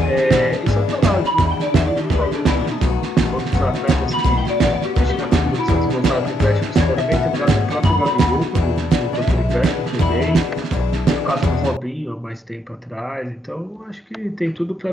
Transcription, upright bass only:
0.00 0.15 E2 medium
0.16 muted upright bass stroke medium
0.31 0.51 B2 loud
0.51 muted upright bass stroke medium
0.66 0.87 G#2 loud
0.88 muted upright bass stroke medium
1.02 1.23 F#2 medium
1.23 muted upright bass stroke medium
1.38 1.59 E2 medium
1.59 muted upright bass stroke medium
1.74 1.95 E2 loud
1.95 muted upright bass stroke medium
2.10 2.30 D2 medium
2.31 muted upright bass stroke medium
2.46 2.66 C#2 loud
2.67 muted upright bass stroke medium
2.81 3.02 B1 medium
3.17 3.38 A1 medium
3.53 3.74 F#1 loud
3.88 4.09 C#2 medium
4.10 muted upright bass stroke medium
4.24 4.45 B1 medium
4.60 4.80 A1 loud
4.81 muted upright bass stroke medium
4.97 5.17 C#2 medium
5.32 5.53 D#2 loud
5.68 5.89 E2 medium
5.90 muted upright bass stroke medium
6.04 6.24 F#2 loud
6.26 muted upright bass stroke soft
6.40 6.61 G#2 loud
6.62 muted upright bass stroke medium
6.76 6.96 E2 loud
6.97 muted upright bass stroke medium
7.12 7.31 B2 medium
7.32 muted upright bass stroke medium
7.48 7.68 G#2 loud
7.69 muted upright bass stroke medium
7.84 8.04 F#2 loud
8.04 muted upright bass stroke medium
8.19 8.40 D#2 loud
8.41 muted upright bass stroke medium
8.55 8.95 E2 loud
9.13 muted upright bass stroke medium
9.28 9.68 B1 medium
9.84 muted upright bass stroke medium
9.99 10.39 E2 medium
10.56 muted upright bass stroke medium
10.71 11.11 B1 medium
11.28 muted upright bass stroke medium
11.42 11.77 E2 medium

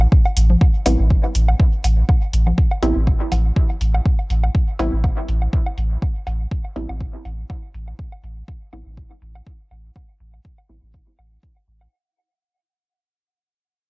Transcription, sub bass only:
0.37 0.56 A1 loud
0.86 0.96 A1 loud
0.99 1.17 A1 medium
1.35 1.54 A1 medium
1.84 2.03 A1 medium
2.33 2.52 A1 medium
2.82 2.92 A1 loud
2.96 3.14 A1 medium
3.32 3.51 A1 medium
3.81 4.00 A1 medium
4.30 4.49 A1 loud
4.79 4.89 A1 loud
4.93 5.10 A1 medium
5.28 5.47 A1 medium
5.78 5.97 A1 medium
6.27 6.46 A1 loud
6.76 6.86 A1 loud
6.89 7.07 A1 loud
7.25 7.44 A1 medium
7.74 7.93 A1 medium
8.24 8.42 A1 medium
8.73 8.83 A1 loud
8.86 9.04 A1 medium
9.22 9.41 A1 medium
9.71 9.90 A1 medium
10.20 10.39 A1 loud
10.69 10.79 A1 loud
10.83 11.01 A1 medium
11.19 11.38 A1 medium
11.68 11.87 A1 medium

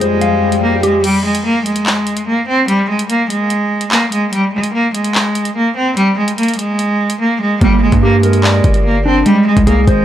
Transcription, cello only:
0.01 0.59 G#3 medium
0.63 0.80 A#3 medium
0.84 1.00 G#3 medium
1.04 1.21 G3 loud
1.24 1.41 G#3 medium
1.45 1.62 A#3 medium
1.65 2.23 G#3 medium
2.27 2.44 A#3 medium
2.48 2.65 C4 medium
2.68 2.85 G3 loud
2.89 3.06 G#3 medium
3.09 3.26 A#3 medium
3.30 3.88 G#3 medium
3.92 4.08 A#3 medium
4.12 4.29 G#3 medium
4.33 4.50 G3 loud
4.53 4.70 G#3 medium
4.74 4.90 A#3 medium
4.94 5.52 G#3 medium
5.56 5.73 A#3 medium
5.77 5.93 C4 medium
5.97 6.14 G3 loud
6.18 6.34 G#3 medium
6.38 6.55 A#3 medium
6.59 7.17 G#3 medium
7.20 7.37 A#3 medium
7.41 7.58 G#3 medium
7.62 7.78 G3 loud
7.82 7.99 G#3 medium
8.03 8.19 A#3 medium
8.23 8.81 G#3 medium
8.85 9.02 A#3 medium
9.05 9.22 C4 medium
9.26 9.43 G3 loud
9.47 9.63 G#3 medium
9.67 9.84 A#3 medium
9.87 10.05 G#3 medium

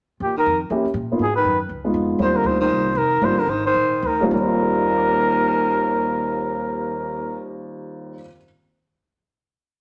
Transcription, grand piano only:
0.71 0.84 A#3 medium
0.71 0.84 C#4 soft
0.71 0.84 E4 medium
0.71 0.85 G4 medium
1.12 1.20 A#3 medium
1.12 1.20 B3 medium
1.12 1.21 D#4 soft
1.12 1.21 F4 medium
1.84 2.18 G#3 medium
1.84 2.18 B3 medium
1.84 2.18 D#4 medium
1.84 2.18 F4 medium
2.19 2.89 G3 medium
2.19 2.89 A#3 medium
2.19 2.89 C4 medium
2.19 2.90 F4 medium
3.22 3.36 G3 medium
3.22 3.36 A#3 medium
3.22 3.36 C4 soft
3.22 3.36 F4 medium
4.21 8.12 D#2 medium
4.21 4.32 G3 medium
4.21 4.32 A#3 medium
4.21 4.32 C4 medium
4.21 4.32 F4 medium
4.28 8.16 D#3 medium
4.34 8.19 G3 medium
4.41 8.22 C4 medium
4.47 8.25 F4 medium
4.63 8.14 A#4 soft
4.70 8.18 D5 soft
4.79 8.23 F5 soft
4.88 8.27 A#5 soft
4.98 8.32 D6 soft
5.08 8.37 F6 soft
5.20 8.43 A#6 soft

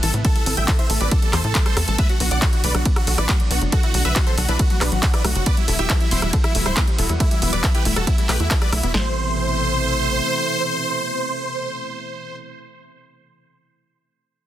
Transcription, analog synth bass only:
0.03 0.12 A1 medium
0.14 0.23 A2 medium
0.46 0.55 A1 medium
0.57 0.66 A1 medium
0.90 0.99 A1 medium
1.01 1.10 A1 medium
1.33 1.42 E2 medium
1.44 1.53 A2 medium
1.77 1.86 E2 medium
1.88 1.97 A1 medium
2.20 2.30 B1 loud
2.31 2.40 B1 medium
2.64 2.73 B1 medium
2.75 2.84 B1 medium
3.07 3.16 B1 medium
3.18 3.27 A1 medium
3.51 3.60 B1 medium
3.62 3.71 F#1 medium
3.94 4.03 B1 loud
4.05 4.14 B1 medium
4.38 4.47 B1 medium
4.49 4.58 B1 medium
4.81 4.90 B1 medium
4.92 5.01 A1 medium
5.25 5.34 B1 medium
5.36 5.45 F#1 medium
5.68 5.77 E1 loud
5.79 5.88 E1 medium
6.12 6.21 E1 medium
6.22 6.32 E1 medium
6.55 6.64 E1 medium
6.66 6.75 D1 medium
6.98 7.08 E1 medium
7.09 7.19 E2 medium
7.42 7.51 E1 loud
7.53 7.62 E1 medium
7.85 7.95 E1 medium
7.96 8.05 E1 medium
8.29 8.38 B1 medium
8.40 8.49 E2 medium
8.72 8.82 B1 loud
8.83 8.92 E1 medium
8.94 10.21 A1 loud

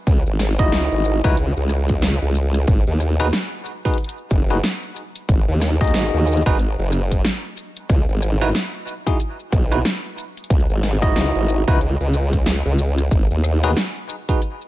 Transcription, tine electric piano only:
0.59 1.20 D#4 medium
0.59 1.20 E4 medium
0.59 1.20 F#4 medium
0.59 1.20 D#5 loud
1.24 1.35 D#4 loud
1.24 1.35 E4 medium
1.24 1.35 F#4 medium
1.24 1.35 B4 loud
3.20 3.27 D#4 loud
3.20 3.27 F#4 medium
3.20 3.27 G#4 medium
3.20 3.27 B4 loud
3.85 3.96 D#4 medium
3.85 3.96 F#4 medium
3.85 3.96 G#4 medium
3.85 3.96 B4 medium
4.50 4.57 D#4 medium
4.50 4.57 F#4 medium
4.50 4.57 G#4 medium
4.50 4.57 B4 medium
5.81 6.41 D#4 medium
5.81 6.41 F#4 medium
5.81 6.41 G#4 medium
5.81 6.41 D#5 loud
6.46 6.57 D#4 loud
6.46 6.57 F#4 medium
6.46 6.57 G#4 medium
6.46 6.57 B4 loud
8.41 8.48 D#4 loud
8.41 8.48 E4 medium
8.41 8.48 F#4 medium
8.41 8.48 B4 loud
9.07 9.17 D#4 medium
9.07 9.17 E4 medium
9.07 9.17 F#4 medium
9.07 9.17 G#4 medium
9.72 9.79 D#4 medium
9.72 9.79 E4 medium
9.72 9.79 F#4 medium
9.72 9.79 B4 loud
11.02 11.63 D#4 medium
11.02 11.63 E4 medium
11.02 11.63 F#4 medium
11.02 11.63 D#5 loud
11.68 11.78 D#4 loud
11.68 11.78 E4 medium
11.68 11.78 F#4 medium
11.68 11.78 B4 loud
13.64 13.70 D#4 loud
13.64 13.70 F#4 medium
13.64 13.70 G#4 medium
13.64 13.70 B4 loud
14.29 14.39 D#4 medium
14.29 14.39 F#4 medium
14.29 14.39 G#4 medium
14.29 14.39 B4 medium

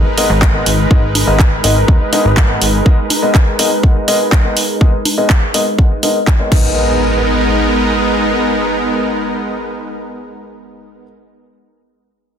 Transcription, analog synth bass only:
0.30 0.63 G#1 loud
0.66 0.86 G#1 medium
0.91 1.24 G#1 loud
1.27 1.60 G#1 medium
1.64 1.84 G#1 medium
1.88 1.98 D#2 medium
2.25 2.58 G#1 loud
2.62 2.81 G#1 medium

